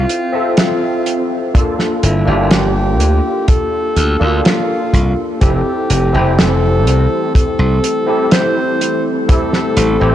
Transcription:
Already playing: C4 F4 C5 E5
0.09 closed hi-hat
0.32 C4 F4 A4 E5
0.57 F4, snare, closed hi-hat
1.06 closed hi-hat
1.54 A#3 D4 F4 A4, kick, closed hi-hat
1.79 snare
2.03 G1 E4, closed hi-hat
2.25 G1 A#3 D4 F4 G4
2.51 G4, snare, closed hi-hat
3.00 D2, closed hi-hat
3.48 A4, kick, closed hi-hat
3.96 D2, closed hi-hat
4.19 D2 A#3 D4 F4 A4
4.45 F4, snare, closed hi-hat
4.94 C2, kick, closed hi-hat
5.41 F1 E3 G3 A3 C4 E4 G4 A4, kick, closed hi-hat
5.90 F1, closed hi-hat
6.13 F1 C4 E4 G4 C5
6.39 A4, snare, closed hi-hat
6.87 C2, closed hi-hat
7.35 E4 A4, muted slap bass stroke, kick, closed hi-hat
7.59 C2
7.84 closed hi-hat
8.06 C4 E4 G4 A4
8.31 C5, snare, closed hi-hat
8.81 closed hi-hat
9.28 C3 C4 E4 G4 A4, kick, closed hi-hat
9.53 snare
9.77 A1, closed hi-hat
10.00 A1 C4 E4 G4 C5

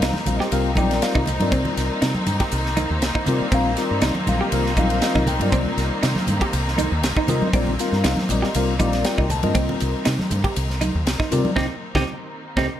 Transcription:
Already playing: D#3 G3 A#3 C4 D#4 F4 A#4 F5
0.01 C2 D#4, snare, hi-hat pedal, ride
0.13 snare, high conga
0.26 A#1 G3 C4 F4 A#4 C5 F5, hi-hat pedal, ride, low conga
0.36 G4 D#5
0.41 snare
0.52 C2 G3 C4 F4 A#4 F5 G5, hi-hat pedal, ride
0.75 A#1 G3 C4 D#4 F4 A#4 D5 G5, kick, hi-hat pedal, ride, high conga
0.91 snare, ride
1.02 F5, snare, hi-hat pedal, ride
1.15 C2 D#4, kick
1.26 D#5, hi-hat pedal, ride, low conga
1.40 G2 G3 C4 F4 A#4 D5, ride, high conga
1.52 C2 C4, kick, hi-hat pedal, ride
1.65 low conga
1.77 C2, snare, hi-hat pedal, ride
2.02 C3 D#4, snare, hi-hat pedal, ride
2.15 muted fingered electric bass stroke, high conga
2.26 G2, hi-hat pedal, ride, low conga
2.40 G4, kick, snare, ride
2.52 C2, hi-hat pedal, ride
2.66 snare
2.77 D#4, hi-hat pedal, ride, high conga
2.90 D#2
3.02 C2, snare, hi-hat pedal, ride
3.15 D#4, kick
3.26 C3 G3 C4 F4 A#4 D5, hi-hat pedal, ride, low conga
3.41 muted fingered electric bass stroke
3.52 A#1 G3 C4 F4 A#4 F5, kick, hi-hat pedal, ride
3.77 G3 C4 F4 A#4 D5, snare, hi-hat pedal, ride
3.91 G2
4.02 C2 D#4, snare, hi-hat pedal, ride
4.15 high conga
4.27 A#1 G3 C4 F4 A#4 F5, hi-hat pedal, ride, high conga, low conga
4.41 G4, muted fingered electric bass stroke
4.52 C2 G3 C4 F4 A#4 F5, hi-hat pedal, ride
4.66 snare
4.77 A#1 G3 C4 D#4 F4 A#4 F5, kick, hi-hat pedal, ride, high conga
4.90 ride
5.02 D#5, snare, hi-hat pedal, ride
5.15 C2 D#4, kick, snare, high conga
5.27 G5, hi-hat pedal, ride, low conga
5.39 G2 G3 C4 F4 A#4 D5, ride, high conga
5.52 C2 C4, kick, hi-hat pedal, ride
5.65 low conga
5.77 C2, snare, hi-hat pedal, ride
6.03 C3 D#4, snare, hi-hat pedal, ride
6.15 muted fingered electric bass stroke, snare, high conga
6.27 G2, hi-hat pedal, ride, low conga
6.41 G4, kick, ride
6.53 C2, hi-hat pedal, ride
6.68 snare
6.78 D#4, hi-hat pedal, ride, high conga
6.92 D#2
7.03 C2, snare, hi-hat pedal, ride
7.17 D#4, kick
7.28 C3 G3 C4 F4 A#4 D#5, hi-hat pedal, ride, low conga
7.42 muted fingered electric bass stroke, high conga
7.53 A#1 G3 C4 F4 A#4 D5, kick, hi-hat pedal, ride
7.67 low conga
7.79 G3 C4 F4 A#4 F5, snare, hi-hat pedal, ride
7.92 G2, snare
8.04 C2 D#4, snare, hi-hat pedal, ride
8.17 snare, high conga
8.29 A#1 G3 C4 F4 A#4 D5 D#5, hi-hat pedal, ride, low conga
8.42 G4, muted fingered electric bass stroke, snare
8.55 C2 G3 C4 F4 A#4 D5 F5, hi-hat pedal, ride
8.79 A#1 G3 C4 D#4 F4 A#4 D5 F5, kick, hi-hat pedal, ride, high conga
8.93 snare, ride
9.04 G5, snare, hi-hat pedal, ride
9.18 C2 D#4, kick
9.30 A5, hi-hat pedal, ride, low conga
9.43 G2 G3 C4 F4 A#4 D#5, ride, high conga
9.55 C2 C4, kick, hi-hat pedal, ride
9.69 low conga
9.80 C2, hi-hat pedal, ride
10.05 C3 D#4, snare, hi-hat pedal, ride
10.19 muted fingered electric bass stroke, snare, high conga
10.30 G2, hi-hat pedal, ride, low conga
10.44 G4, kick, ride
10.56 C2, hi-hat pedal, ride
10.70 snare
10.81 D#4, hi-hat pedal, ride, high conga
10.95 D#2
11.07 C2, snare, hi-hat pedal, ride
11.20 D#4, muted fingered electric bass stroke, kick, snare
11.31 C3 G3 C4 F4 A#4 D5, hi-hat pedal, ride, low conga
11.45 muted fingered electric bass stroke, high conga
11.56 C2 C4 D#4 G4, kick, snare, low conga
11.95 C2 C4 D#4 G4, kick, snare, low conga
12.57 C2 C4 D#4 G4, kick, snare, low conga

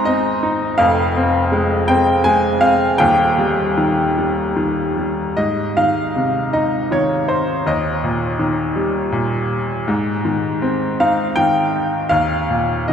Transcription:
Already playing: G#1 G#2 C4 D#4 G#5 A#5 C6
0.05 C4 D#5
0.43 D#4
0.78 F1 F2 F5
1.17 C4
1.52 G#3
1.88 C4 G5
2.24 G#3 G#5
2.61 C4 F5
2.98 D#1 D#2 G5
3.38 G3
3.77 D#3
4.18 G3
4.56 D#3
4.98 G3
5.37 G#2 D#5
5.77 D#3 F5
6.16 C3
6.53 D#4 D#5
6.91 D#3 C#5
7.28 C5
7.66 D#2 D#5
8.04 A#2
8.39 D#3
8.76 G3
9.12 A#2
9.88 G#2
10.25 D#3
10.62 C4
11.00 D#4 F5
11.36 D#3 G5
12.09 D#2 F5
12.50 A#2
12.88 D#3 D#5

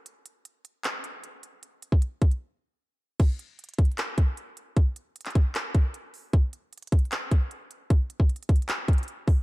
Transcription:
0.06 closed hi-hat
0.26 closed hi-hat
0.45 closed hi-hat
0.65 closed hi-hat
0.84 clap, closed hi-hat
1.04 closed hi-hat
1.24 closed hi-hat
1.43 closed hi-hat
1.63 closed hi-hat
1.82 closed hi-hat
1.92 kick
2.02 closed hi-hat
2.22 kick, closed hi-hat
2.31 closed hi-hat
3.20 kick, closed hi-hat, crash
3.39 closed hi-hat
3.59 closed hi-hat
3.64 closed hi-hat
3.69 closed hi-hat
3.74 closed hi-hat
3.78 kick, closed hi-hat
3.85 closed hi-hat
3.92 closed hi-hat
3.98 clap, closed hi-hat
4.18 kick, closed hi-hat
4.37 closed hi-hat
4.57 closed hi-hat
4.77 kick, closed hi-hat
4.96 closed hi-hat
5.16 closed hi-hat
5.21 closed hi-hat
5.26 clap, closed hi-hat
5.30 closed hi-hat
5.35 kick, closed hi-hat
5.55 clap, closed hi-hat
5.75 kick, closed hi-hat
5.94 closed hi-hat
6.14 open hi-hat
6.33 kick, closed hi-hat
6.53 closed hi-hat
6.73 closed hi-hat
6.78 closed hi-hat
6.82 closed hi-hat
6.87 closed hi-hat
6.92 kick, closed hi-hat
6.99 closed hi-hat
7.05 closed hi-hat
7.12 clap, closed hi-hat
7.31 kick, closed hi-hat
7.51 closed hi-hat
7.71 closed hi-hat
7.90 kick, closed hi-hat
8.10 closed hi-hat
8.20 kick
8.29 closed hi-hat
8.36 closed hi-hat
8.43 closed hi-hat
8.49 kick, closed hi-hat
8.56 closed hi-hat
8.62 closed hi-hat
8.69 clap, closed hi-hat
8.88 kick, closed hi-hat
8.93 closed hi-hat
8.98 closed hi-hat
9.03 closed hi-hat
9.08 closed hi-hat
9.28 kick, open hi-hat

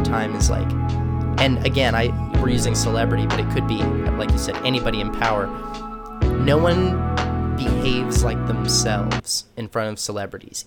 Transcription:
Already playing: E1 E3 A3 B3 C#4 G#4 G#5 C#6 E6
0.41 E1, kick, closed hi-hat
0.89 closed hi-hat
1.38 clap, closed hi-hat
1.87 closed hi-hat
2.34 A1 E3 A3 B3 C#4 G#4, kick, closed hi-hat
2.84 closed hi-hat
3.31 clap, closed hi-hat
3.79 E1 E3 A3 B3 C#4 G#4, closed hi-hat
4.06 kick
4.29 kick, closed hi-hat
4.55 clap
4.77 closed hi-hat
5.25 clap, closed hi-hat
5.74 F#5 D6, closed hi-hat
6.21 E1 E3 A3 B3 D4 F#4, kick, closed hi-hat
6.71 closed hi-hat
7.18 clap, closed hi-hat
7.66 B1 E3 A3 B3 D4 F#4, kick, closed hi-hat
8.16 B1, kick, closed hi-hat
8.65 closed hi-hat
9.12 clap, closed hi-hat

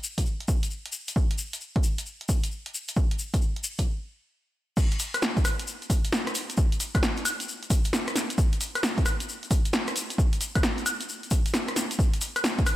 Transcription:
0.04 shaker
0.18 kick, closed hi-hat, shaker
0.26 shaker
0.40 closed hi-hat
0.48 kick, shaker
0.63 closed hi-hat, shaker
0.70 shaker
0.86 closed hi-hat
0.92 shaker
1.08 closed hi-hat, shaker
1.16 kick, shaker
1.31 closed hi-hat
1.38 shaker
1.53 closed hi-hat, shaker
1.61 shaker
1.76 kick, closed hi-hat
1.83 shaker
1.98 closed hi-hat, shaker
2.06 shaker
2.21 closed hi-hat
2.29 kick, shaker
2.44 closed hi-hat, shaker
2.51 shaker
2.66 closed hi-hat
2.74 shaker
2.88 closed hi-hat, shaker
2.96 kick, shaker
3.11 closed hi-hat
3.19 shaker
3.34 kick, closed hi-hat, shaker
3.42 shaker
3.56 closed hi-hat
3.64 shaker
3.78 kick, closed hi-hat, shaker
4.77 kick, crash, shaker
4.92 closed hi-hat, shaker
4.99 open hi-hat, shaker
5.14 cross-stick, closed hi-hat, high woodblock, shaker
5.22 snare, shaker
5.37 kick, closed hi-hat, shaker
5.45 cross-stick, open hi-hat, high woodblock, shaker
5.59 closed hi-hat, shaker
5.67 shaker
5.82 closed hi-hat, shaker
5.90 kick, open hi-hat, shaker
6.04 closed hi-hat, shaker
6.13 snare, shaker
6.27 cross-stick, closed hi-hat, shaker
6.35 open hi-hat, shaker
6.50 closed hi-hat, shaker
6.57 kick, shaker
6.72 closed hi-hat, shaker
6.80 open hi-hat, shaker
6.95 kick, cross-stick, closed hi-hat, high woodblock, shaker
7.03 snare, shaker
7.17 closed hi-hat, shaker
7.25 open hi-hat, high woodblock, shaker
7.40 closed hi-hat, shaker
7.48 shaker
7.63 closed hi-hat, shaker
7.70 kick, open hi-hat, shaker
7.85 closed hi-hat, shaker
7.93 snare, shaker
8.07 cross-stick, closed hi-hat, shaker
8.16 snare, open hi-hat, shaker
8.30 closed hi-hat, shaker
8.38 kick, shaker
8.53 closed hi-hat, shaker
8.61 open hi-hat, shaker
8.75 cross-stick, closed hi-hat, high woodblock, shaker
8.83 snare, shaker
8.98 kick, closed hi-hat, shaker
9.06 cross-stick, open hi-hat, high woodblock, shaker
9.20 closed hi-hat, shaker
9.29 shaker
9.43 closed hi-hat, shaker
9.51 kick, open hi-hat, shaker
9.65 closed hi-hat, shaker
9.73 snare, shaker
9.87 cross-stick, closed hi-hat, shaker
9.96 open hi-hat, shaker
10.10 closed hi-hat, shaker
10.18 kick, shaker
10.33 closed hi-hat, shaker
10.41 open hi-hat, shaker
10.55 kick, cross-stick, closed hi-hat, high woodblock, shaker
10.63 snare, shaker
10.78 closed hi-hat, shaker
10.86 open hi-hat, high woodblock, shaker
11.01 closed hi-hat, shaker
11.09 shaker
11.23 closed hi-hat, shaker
11.31 kick, open hi-hat, shaker
11.46 closed hi-hat, shaker
11.54 snare, shaker
11.68 cross-stick, closed hi-hat, shaker
11.76 snare, open hi-hat, shaker
11.91 closed hi-hat, shaker
11.99 kick, shaker
12.14 closed hi-hat, shaker
12.21 open hi-hat, shaker
12.36 cross-stick, closed hi-hat, high woodblock, shaker
12.44 snare, shaker
12.58 kick, closed hi-hat, shaker
12.66 cross-stick, open hi-hat, high woodblock, shaker

